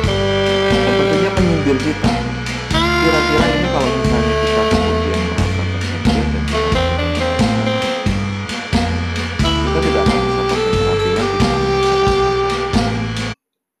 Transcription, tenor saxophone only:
0.08 2.02 G3 loud
2.74 3.42 F4 loud
3.41 3.65 D4 medium
3.64 3.84 C4 medium
3.86 5.81 A3 loud
6.53 6.73 A3 medium
6.75 6.95 C4 medium
6.98 7.18 D4 medium
7.20 7.62 C4 medium
7.66 8.07 C4 medium
9.44 9.63 E4 medium
9.67 10.57 G4 medium
10.55 10.96 A4 medium
10.98 11.22 A4 medium
11.21 13.16 G4 loud

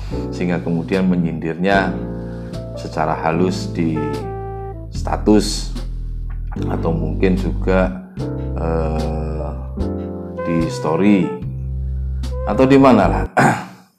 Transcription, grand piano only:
0.00 0.11 C4 soft
0.00 0.10 D4 soft
0.00 0.12 E4 soft
0.00 0.12 G4 soft
0.11 1.72 F#3 soft
0.11 1.72 B3 soft
0.11 1.73 C#4 soft
0.11 1.73 D4 soft
0.11 1.73 A4 soft
1.72 3.34 F3 medium
1.72 3.34 A#3 soft
1.72 3.32 C4 soft
1.72 3.34 D4 soft
1.72 3.35 G#4 medium
2.53 2.92 E5 soft
2.75 3.09 D5 soft
2.94 3.18 C5 soft
3.14 3.41 A#4 soft
3.33 6.54 G3 soft
3.33 6.56 A3 soft
3.33 6.57 C4 soft
3.33 6.57 E4 soft
3.33 6.57 A4 soft
6.56 8.18 G3 soft
6.56 8.18 A#3 soft
6.56 8.18 D4 soft
6.60 8.20 F4 soft
6.60 8.18 A4 soft
8.19 9.78 C4 soft
8.19 9.78 D4 soft
8.19 9.81 E4 soft
8.19 9.81 A4 soft
8.19 9.81 A#4 soft
9.00 9.63 C5 soft
9.40 9.96 D5 soft
9.77 13.01 G3 soft
9.77 13.04 C4 soft
9.77 13.04 D4 soft
9.77 13.04 F4 soft
9.82 13.05 A4 medium
13.03 13.26 G3 soft
13.03 13.26 B3 soft
13.03 13.26 D4 soft
13.03 13.26 F4 soft
13.08 13.26 B4 soft

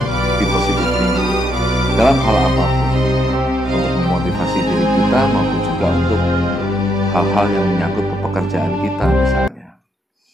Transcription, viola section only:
0.08 0.42 B3 soft
0.08 0.42 F4 soft
0.44 0.80 D4 soft
0.44 0.80 G4 soft
0.79 1.15 B3 medium
0.79 1.15 F4 soft
1.15 1.51 D4 soft
1.15 1.51 G4 soft
1.51 1.84 B3 soft
1.51 1.84 F4 soft
1.87 2.22 D4 soft
1.87 2.22 G4 soft
2.22 2.55 G3 soft
2.22 2.55 D#4 medium
2.57 2.92 C4 soft
2.94 3.29 G3 soft
2.94 3.29 D#4 soft
3.29 3.65 C4 soft
3.66 3.98 G3 soft
3.66 3.98 D#4 soft
4.01 4.35 C4 soft
4.36 5.78 C4 medium
4.36 5.78 D#4 medium
5.82 6.59 C4 soft
5.82 6.61 F4 soft
6.61 8.83 G3 soft
6.61 8.82 D4 soft

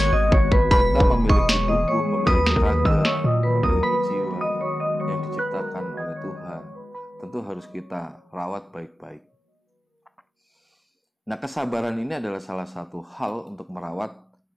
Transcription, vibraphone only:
0.00 0.10 C#5 medium
0.00 0.11 C#6 medium
0.13 0.30 D#5 medium
0.13 0.30 D#6 medium
0.32 0.49 C#5 medium
0.32 0.50 C#6 medium
0.52 0.69 B4 medium
0.52 0.69 B5 medium
0.71 1.08 B4 loud
0.71 1.08 B5 medium
1.29 1.47 D#5 medium
1.29 1.47 D#6 medium
1.49 1.66 C#5 medium
1.49 1.67 C#6 medium
1.68 1.86 D#5 medium
1.68 1.86 D#6 medium
1.88 2.25 C#5 medium
1.88 2.25 C#6 medium
2.27 2.44 B4 medium
2.27 2.45 B5 medium
2.46 2.64 A#4 medium
2.46 2.64 A#5 medium
2.66 2.83 B4 medium
2.66 2.84 B5 medium
2.85 3.03 D#5 medium
2.85 3.03 D#6 medium
3.05 3.22 C#5 medium
3.05 3.22 C#6 medium
3.24 3.42 D#5 medium
3.24 3.42 D#6 medium
3.43 3.61 B4 medium
3.43 3.61 B5 medium
3.63 3.81 A#4 medium
3.63 3.81 A#5 medium
3.83 4.19 B4 loud
3.83 4.20 B5 medium
4.41 4.59 D#5 medium
4.41 4.59 D#6 medium
4.61 4.78 C#5 medium
4.61 4.79 C#6 medium
4.80 4.98 D#5 medium
4.80 4.98 D#6 medium
5.00 5.36 C#5 medium
5.00 5.37 C#6 medium
5.39 5.56 B4 medium
5.39 5.56 B5 medium
5.58 5.76 A#4 medium
5.58 5.76 A#5 medium
5.78 5.95 B4 medium
5.78 5.95 B5 medium
5.97 6.14 D#5 medium
5.97 6.15 D#6 medium
6.16 6.34 C#5 medium
6.16 6.34 C#6 medium
6.36 6.53 D#5 medium
6.36 6.54 D#6 medium
6.55 6.73 C#5 medium
6.55 6.73 C#6 medium
6.75 6.92 B4 medium
6.75 6.93 B5 medium
6.95 7.31 B4 loud
6.95 7.32 B5 medium
7.53 7.70 D#5 medium
7.53 7.71 D#6 medium
7.72 7.90 C#5 medium
7.72 7.90 C#6 medium
7.92 8.09 D#5 medium
7.92 8.10 D#6 medium
8.11 8.48 C#5 medium
8.11 8.48 C#6 medium
8.50 8.68 B4 medium
8.50 8.68 B5 medium
8.69 8.87 A#4 medium
8.69 8.87 A#5 medium
9.09 9.26 D#5 medium
9.09 9.26 D#6 medium
9.28 9.45 C#5 medium
9.28 9.46 C#6 medium
9.48 9.65 D#5 medium
9.48 9.65 D#6 medium
9.67 9.84 B4 medium
9.67 9.85 B5 medium
9.87 10.04 A#4 medium
9.87 10.04 A#5 medium

